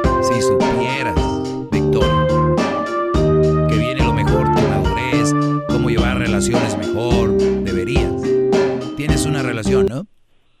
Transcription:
0.00 0.16 F4 medium
0.00 kick loud
0.00 closed hi-hat medium
0.04 0.90 C3 medium
0.04 0.56 C5 medium
0.32 0.72 G4 medium
0.32 closed hi-hat medium
0.60 1.70 A#4 medium
0.60 snare loud
0.60 closed hi-hat medium
0.89 1.09 D#4 medium
0.89 closed hi-hat medium
1.16 1.60 C3 medium
1.16 1.56 D#4 medium
1.16 kick medium
1.16 closed hi-hat medium
1.45 closed hi-hat medium
1.72 1.94 D2 medium
1.72 1.93 G4 medium
1.72 closed hi-hat medium
2.00 2.23 D#2 medium
2.00 2.21 D#4 medium
2.00 2.54 C5 loud
2.00 kick loud
2.00 closed hi-hat medium
2.29 2.51 D#2 medium
2.29 2.49 F4 medium
2.29 closed hi-hat medium
2.57 2.77 D#4 medium
2.57 3.16 D5 loud
2.57 snare loud
2.57 closed hi-hat medium
2.86 3.06 F4 medium
2.86 closed hi-hat medium
3.14 3.79 D#2 medium
3.14 3.54 G4 medium
3.14 4.00 D#5 loud
3.14 kick loud
3.14 closed hi-hat medium
3.43 closed hi-hat medium
3.71 4.11 D#4 medium
3.71 closed hi-hat medium
3.99 4.86 D2 medium
3.99 4.25 A#4 loud
3.99 kick loud
3.99 closed hi-hat medium
4.26 4.67 F4 medium
4.26 4.67 A4 loud
4.26 kick medium
4.26 closed hi-hat medium
4.56 snare loud
4.56 closed hi-hat medium
4.67 4.79 G4 loud
4.84 5.04 D4 medium
4.84 5.11 A#4 medium
4.84 kick medium
4.84 closed hi-hat soft
5.12 5.56 D3 medium
5.12 5.52 D4 medium
5.12 5.72 D5 medium
5.12 closed hi-hat medium
5.41 closed hi-hat medium
5.69 5.90 D2 medium
5.69 5.89 F4 medium
5.69 closed hi-hat medium
5.97 6.19 C2 medium
5.97 6.17 D#4 medium
5.97 kick loud
5.97 closed hi-hat medium
6.26 6.47 C2 medium
6.26 6.46 F4 medium
6.26 closed hi-hat medium
6.53 7.09 A#3 medium
6.53 7.09 D4 medium
6.53 6.74 D#4 medium
6.53 7.10 D#4 medium
6.53 7.10 G4 medium
6.53 snare loud
6.53 closed hi-hat medium
6.82 7.02 F4 medium
6.82 closed hi-hat medium
7.10 7.76 C2 medium
7.10 7.90 A#3 medium
7.10 7.90 D4 medium
7.10 7.90 D#4 medium
7.10 7.51 G4 medium
7.10 7.90 G4 medium
7.10 kick loud
7.10 closed hi-hat medium
7.39 snare soft
7.39 closed hi-hat medium
7.67 8.08 F4 medium
7.67 closed hi-hat medium
7.96 8.83 C3 medium
7.96 kick loud
7.96 closed hi-hat medium
8.23 8.63 A#3 medium
8.23 8.63 D4 medium
8.23 8.63 D#4 soft
8.23 8.64 G4 medium
8.23 closed hi-hat soft
8.53 snare loud
8.53 closed hi-hat medium
8.81 9.01 D#4 medium
8.81 closed hi-hat medium
9.08 9.52 C3 medium
9.08 9.28 A#3 medium
9.08 9.28 D4 medium
9.08 9.29 D#4 medium
9.08 9.49 D#4 medium
9.08 9.29 G4 medium
9.08 kick medium
9.08 closed hi-hat medium
9.38 closed hi-hat medium
9.65 9.87 C2 medium
9.65 9.86 G4 medium
9.65 closed hi-hat medium

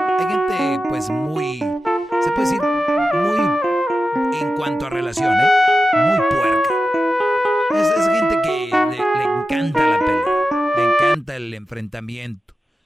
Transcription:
0.00 1.36 F#4 medium
0.08 0.23 F#4 medium
0.34 0.48 F#4 medium
0.59 0.74 C#4 medium
0.85 0.99 D#4 medium
1.10 1.24 D#4 medium
1.36 1.51 F#4 medium
1.61 1.76 D4 medium
1.85 2.01 F4 medium
1.85 1.97 A4 medium
2.11 2.27 F4 medium
2.11 2.62 A#4 medium
2.38 2.52 C4 medium
2.60 2.77 D4 medium
2.60 3.00 D5 medium
2.88 3.03 D4 medium
2.98 3.13 F5 medium
3.11 3.28 F4 medium
3.11 3.64 D5 medium
3.39 3.53 D4 medium
3.62 3.79 F4 medium
3.62 3.89 C5 medium
3.88 4.05 F4 medium
3.88 4.91 A#4 medium
4.16 4.30 C4 medium
4.41 4.56 D4 medium
4.66 4.81 D4 medium
4.92 5.07 F4 medium
5.17 5.32 E4 medium
5.17 5.95 F#5 loud
5.42 5.57 G#4 medium
5.68 5.83 G#4 medium
5.93 6.08 D#4 medium
5.93 6.21 E5 loud
6.18 6.33 E4 medium
6.18 6.71 C#5 medium
6.44 6.59 E4 medium
6.70 6.85 F#4 medium
6.70 7.73 B4 medium
6.94 7.09 E4 medium
7.20 7.35 G#4 medium
7.45 7.60 G#4 medium
7.71 7.85 D#4 medium
7.71 7.98 D#5 medium
7.97 8.11 E4 medium
7.97 8.54 E5 loud
8.22 8.37 E4 medium
8.48 8.63 F#4 medium
8.72 8.88 D#4 medium
8.72 8.84 F#4 medium
8.99 9.14 F#4 medium
8.99 9.45 G#4 medium
9.25 9.39 F#4 medium
9.50 9.65 C#4 medium
9.75 9.90 D#4 medium
9.75 10.03 A#4 medium
10.01 10.16 D#4 medium
10.01 10.27 B4 medium
10.26 10.41 F#4 medium
10.26 10.53 C#5 medium
10.51 10.66 D4 medium
10.51 11.14 D5 loud
10.77 10.92 F4 medium
11.02 11.14 F4 medium

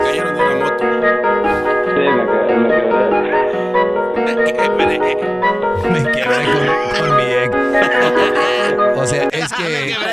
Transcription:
0.00 6.14 B2 medium
0.00 0.12 G#4 medium
0.00 0.24 G#4 medium
0.00 0.24 D#5 medium
0.18 0.45 F#3 medium
0.18 0.32 G#4 medium
0.39 0.66 G#3 medium
0.39 0.53 G#4 medium
0.39 0.66 B4 loud
0.39 0.66 C#5 medium
0.39 0.47 B5 medium
0.60 0.75 G#4 medium
0.60 0.87 A#4 medium
0.81 1.08 A#3 loud
0.81 1.08 F#4 medium
0.81 0.96 G#4 medium
0.81 0.89 F#5 medium
1.02 1.17 G#4 medium
1.02 1.29 A#4 medium
1.02 1.10 D#5 loud
1.02 1.29 D#5 medium
1.23 1.50 G#3 loud
1.23 1.38 G#4 medium
1.23 1.50 A#4 loud
1.44 1.71 D#3 medium
1.44 1.71 F#4 medium
1.44 1.59 G#4 medium
1.44 1.52 G#5 medium
1.65 1.92 G#4 medium
1.65 1.80 G#4 medium
1.65 1.92 D#5 medium
1.65 1.73 A#5 medium
1.86 2.13 F#3 medium
1.86 2.01 G#4 medium
2.06 2.34 G#3 medium
2.06 2.22 G#4 medium
2.06 2.34 B4 loud
2.06 2.34 C#5 medium
2.06 2.15 B5 medium
2.28 2.43 G#4 soft
2.28 2.55 A#4 medium
2.48 2.76 A#3 loud
2.48 2.76 F#4 medium
2.48 2.63 G#4 soft
2.48 2.57 F#5 medium
2.69 2.97 A#4 medium
2.69 2.77 D#5 medium
2.69 2.97 D#5 medium
2.90 3.18 G#3 loud
2.90 3.18 A#4 loud
3.11 3.39 D#3 medium
3.11 3.39 F#4 medium
3.11 3.19 G#5 medium
3.32 3.60 G#4 medium
3.32 3.60 D#5 medium
3.32 3.40 A#5 medium
3.53 3.81 F#3 loud
3.74 4.02 G#3 medium
3.74 4.02 B4 loud
3.74 4.02 C#5 medium
3.74 3.82 B5 loud
3.96 4.23 A#4 medium
4.16 4.44 A#3 loud
4.16 4.44 F#4 medium
4.16 4.25 F#5 medium
4.37 4.65 A#4 medium
4.37 4.45 D#5 medium
4.37 4.65 D#5 medium
4.58 4.86 G#3 loud
4.58 4.86 A#4 loud
4.79 5.07 D#3 medium
4.79 5.07 F#4 loud
4.79 4.87 G#5 medium
5.00 5.28 G#4 medium
5.00 5.28 D#5 medium
5.00 5.08 A#5 medium
5.22 5.49 F#3 loud
5.42 5.70 G#3 medium
5.42 5.70 B4 loud
5.42 5.70 C#5 medium
5.42 5.50 B5 loud
5.63 5.91 A#4 medium
5.84 6.12 A#3 loud
5.84 6.11 F#4 medium
5.84 5.92 F#5 medium
6.05 6.32 A#4 medium
6.05 6.32 D#5 medium
6.05 6.13 D#5 loud
6.26 9.30 B2 medium
6.26 6.53 B3 medium
6.26 6.40 G#4 soft
6.26 6.53 B4 loud
6.46 6.74 D#3 medium
6.46 6.74 G#4 medium
6.46 6.62 G#4 medium
6.46 6.55 B5 medium
6.68 6.83 G#4 medium
6.68 6.95 B4 medium
6.68 6.95 G#5 medium
6.68 6.76 C#6 medium
6.89 7.17 G#3 medium
6.89 7.04 G#4 medium
7.10 7.37 B3 medium
7.10 7.25 G#4 medium
7.10 7.37 D#5 medium
7.10 7.18 D#6 medium
7.31 7.46 G#4 medium
7.31 7.58 B4 medium
7.52 7.79 C#4 medium
7.52 7.67 G#4 medium
7.52 7.80 G#4 medium
7.52 7.60 G#5 medium
7.73 7.88 G#4 medium
7.73 8.00 C#5 medium
7.73 7.81 D#5 loud
7.73 8.01 G#5 medium
7.94 8.21 B3 loud
7.94 8.09 G#4 medium
7.94 8.22 B4 medium
8.15 8.42 D#3 medium
8.15 8.42 G#4 medium
8.15 8.30 G#4 medium
8.15 8.23 B5 medium
8.36 8.51 G#4 medium
8.36 8.64 B4 medium
8.36 8.64 G#5 medium
8.36 8.44 C#6 medium
8.57 8.84 G#3 medium
8.57 8.72 G#4 medium
8.77 9.05 B3 medium
8.77 8.93 G#4 medium
8.77 9.05 D#5 medium
8.77 9.06 D#5 medium
8.77 8.86 D#6 medium
8.99 9.14 G#4 soft
8.99 9.26 B4 medium
9.20 9.30 C#4 medium
9.20 9.30 G#4 soft
9.20 9.30 G#4 medium
9.20 9.28 G#5 medium

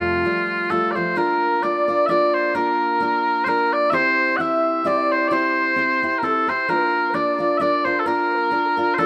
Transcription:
0.00 0.24 F2 medium
0.00 0.24 C3 medium
0.00 0.25 F3 medium
0.00 0.24 G3 medium
0.00 0.25 A3 medium
0.00 0.27 F4 medium
0.00 0.70 F4 medium
0.00 0.71 F4 medium
0.25 0.69 F3 medium
0.25 0.70 G3 medium
0.25 0.70 A3 soft
0.25 0.71 F4 medium
0.70 0.95 F3 medium
0.70 0.95 G3 medium
0.70 0.95 A3 medium
0.70 0.94 F4 medium
0.70 0.91 A4 medium
0.70 0.99 A4 medium
0.91 0.95 D5 medium
0.95 1.16 F3 soft
0.95 1.16 G3 soft
0.95 1.17 A3 soft
0.95 1.16 F4 soft
0.95 1.17 C5 medium
0.95 1.11 C5 medium
1.11 1.19 C5 medium
1.16 1.62 A#3 medium
1.16 1.62 D4 medium
1.16 1.63 F4 medium
1.16 1.63 A#4 loud
1.16 1.62 A#4 medium
1.16 1.63 A#4 medium
1.62 1.88 A#3 medium
1.62 1.88 D4 medium
1.62 1.88 F4 soft
1.62 1.87 A#4 medium
1.62 2.05 D5 medium
1.62 2.06 D5 medium
1.88 2.08 D4 soft
1.88 2.09 F4 soft
1.88 2.09 A#4 medium
2.06 2.53 A#3 medium
2.06 2.54 D4 medium
2.06 2.58 D5 medium
2.06 2.34 D5 loud
2.06 2.10 E5 loud
2.10 2.55 F4 medium
2.10 2.55 A#4 medium
2.34 2.55 C5 medium
2.55 2.99 A#3 medium
2.55 3.00 D4 medium
2.55 3.01 F4 medium
2.55 3.44 A#4 loud
2.55 3.23 A#4 medium
2.55 3.01 A#4 medium
3.00 3.45 A#3 medium
3.00 3.46 D4 medium
3.00 3.47 F4 medium
3.00 3.47 A#4 medium
3.44 3.91 A#3 medium
3.44 3.93 D4 medium
3.44 3.93 F4 medium
3.44 3.71 A#4 medium
3.44 3.48 C5 loud
3.48 3.73 A#4 loud
3.48 3.93 A#4 medium
3.73 3.90 D5 loud
3.73 3.95 D5 medium
3.90 4.37 C4 medium
3.90 4.39 E4 medium
3.90 4.39 G4 medium
3.90 4.39 C5 medium
3.90 4.37 C5 loud
3.90 3.94 E5 loud
4.37 4.83 C4 soft
4.37 4.84 E4 medium
4.37 4.85 G4 soft
4.37 4.87 E5 loud
4.37 4.87 E5 medium
4.37 4.41 F#5 medium
4.41 4.86 C5 medium
4.84 5.30 C4 medium
4.84 5.30 E4 medium
4.84 5.30 G4 medium
4.84 5.31 C5 medium
4.84 4.98 D5 medium
4.84 5.12 D5 loud
4.97 5.02 E5 medium
5.01 5.16 D5 medium
5.12 5.28 C5 medium
5.12 5.18 C5 medium
5.16 5.35 D5 medium
5.28 5.75 C4 medium
5.28 5.76 E4 medium
5.28 5.77 G4 medium
5.28 5.32 D5 loud
5.32 6.18 C5 loud
5.32 5.78 C5 medium
5.32 5.98 C5 medium
5.76 6.02 C4 medium
5.76 6.02 E4 medium
5.76 6.02 G4 soft
5.76 6.01 C5 medium
6.02 6.22 E4 soft
6.02 6.24 G4 medium
6.02 6.23 C5 medium
6.18 6.24 A#4 medium
6.23 6.48 C4 medium
6.23 6.48 E4 medium
6.23 6.47 G4 medium
6.23 6.49 A4 loud
6.23 6.30 A4 medium
6.23 6.46 C5 medium
6.47 6.69 E4 soft
6.47 6.69 G4 soft
6.47 6.69 C5 soft
6.47 6.71 C5 medium
6.47 6.69 C5 medium
6.68 7.13 A#3 medium
6.68 7.13 D4 medium
6.68 7.14 F4 medium
6.68 7.14 A#4 loud
6.68 7.11 A#4 medium
6.68 7.15 A#4 medium
7.09 7.18 C5 medium
7.14 7.39 A#3 medium
7.14 7.39 D4 medium
7.14 7.39 F4 medium
7.14 7.37 A#4 medium
7.14 7.57 D5 medium
7.14 7.60 D5 medium
7.38 7.60 D4 soft
7.38 7.60 F4 soft
7.38 7.60 A#4 medium
7.57 7.85 A#3 medium
7.57 7.86 D4 medium
7.57 7.86 D5 medium
7.57 7.85 D5 loud
7.57 7.61 E5 loud
7.62 7.85 F4 medium
7.62 7.84 A#4 medium
7.84 8.05 D4 soft
7.84 8.06 F4 soft
7.84 8.06 A#4 soft
7.84 8.07 C5 medium
7.84 7.99 C5 medium
7.99 8.06 A4 medium
8.05 8.50 A#3 medium
8.05 8.50 D4 medium
8.05 8.51 F4 medium
8.05 8.35 A#4 medium
8.05 8.94 A#4 loud
8.05 8.52 A#4 medium
8.33 8.66 A#4 medium
8.33 8.38 C5 medium
8.51 8.76 A#3 medium
8.51 8.77 D4 medium
8.51 8.77 F4 soft
8.51 8.76 A#4 soft
8.64 8.68 A4 medium
8.64 8.99 A#4 medium
8.77 8.98 D4 soft
8.77 8.98 F4 medium
8.77 8.98 A#4 medium
8.94 9.06 A4 medium
8.94 8.98 C5 medium
8.98 9.06 A#3 medium
8.98 9.06 D4 medium
8.98 9.06 F4 medium
8.98 9.06 A4 medium
8.98 9.06 A#4 medium

